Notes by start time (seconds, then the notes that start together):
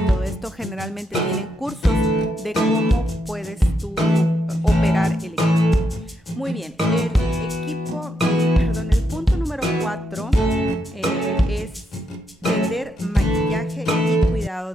0.08 F#2 C#3 F#3, kick
0.25 F#2 C#3 F#3, shaker
0.45 shaker
0.60 F#2 C#3 F#3, shaker
0.78 F#2 C#3 F#3, shaker
0.98 shaker
1.13 F#2 C#3 F#3 A3 F#4 A4, cross-stick, shaker
1.30 F#2 C#3 F#3, cross-stick, shaker
1.65 F#2 C#3 F#3, shaker
1.83 D3 E3 A3 E4 A4, kick, shaker
2.03 shaker
2.19 D3 E3
2.38 shaker
2.54 D3 E3 A3 E4 A4, cross-stick, shaker
2.75 shaker
2.89 D3 E3, kick, shaker
3.06 D3 E3, shaker
3.27 shaker
3.43 D3 E3, shaker
3.60 D3 E3, kick
3.80 shaker
3.97 D3 E3 A3 E4 A4, cross-stick, shaker
4.14 D3 E3, shaker
4.50 D3 E3, shaker
4.67 A2 E3 A3 C#4 E4 A4, kick, shaker
4.85 shaker
5.03 A2 E3 A3, shaker
5.20 shaker
5.38 A2 E3 A3 C#4 E4 A4, cross-stick, shaker
5.56 shaker
5.72 A2, kick, shaker
5.91 A2 E3 A3, shaker
6.09 shaker
6.26 A2 E3 A3, shaker
6.44 A2 E3 A3
6.62 shaker
6.79 A2 E3 A3 C#4 E4 A4, cross-stick, shaker
6.96 A2 E3 A3, shaker
7.15 E3 B3 E4 F#4, kick, shaker
7.33 shaker
7.50 shaker
7.68 shaker
7.86 E3 B3, shaker
8.02 shaker
8.20 E3 B3 E4 F#4, cross-stick, shaker
8.39 shaker
8.56 E3 B3, kick
8.74 E3 B3, shaker
8.92 kick, shaker
9.09 E3 B3, shaker
9.27 E3 B3, kick, shaker
9.45 shaker
9.62 E3 B3 E4 F#4, cross-stick, shaker
9.78 E3 B3, cross-stick, shaker
10.13 E3 B3, shaker
10.33 F#2 C#3 F#3 A3 C#4 A4, kick, shaker
10.51 shaker
10.68 F#2 C#3 F#3
10.85 shaker
11.03 F#2 C#3 F#3 A3 C#4 A4, cross-stick, shaker
11.22 shaker
11.37 F#2 C#3 F#3, kick
11.55 F#2 C#3 F#3, shaker
11.75 shaker
11.91 F#2 C#3 F#3, shaker
12.08 F#2 C#3 F#3
12.28 shaker
12.43 F#2 C#3 F#3 A3 C#4 A4, cross-stick, shaker
12.62 F#2 C#3 F#3, shaker
12.97 F#2 C#3 F#3, shaker
13.15 D3 E3 A3 E4 A4, kick, shaker
13.34 shaker
13.50 D3 E3
13.70 shaker
13.85 D3 E3 A3 E4 A4, cross-stick, shaker
14.07 shaker
14.21 D3 E3, kick
14.40 D3 E3, shaker